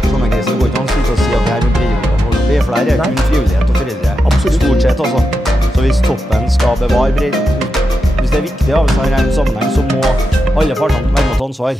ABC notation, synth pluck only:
X:1
M:4/4
L:1/16
Q:1/4=105
K:Bbmix
V:1 name="Synth pluck"
z16 | c2 z d2 z c2 z8 | c2 z f2 z d2 z4 f z d z | c2 z e2 z c2 z8 |
c2 z f2 z e2 c z2 A z4 |]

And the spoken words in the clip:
Sommerkrisen går ikke an å sitte og si at det her må breddeklubbene ordne opp i, for der er Nei. kun frivillighet og foreldre. Absolutt. Stort sett, altså. Så hvis toppen skal bevare bredde hvis, hvis det er viktig, da, hvis det har en sammenheng, så må alle partene være med å ta ansvar.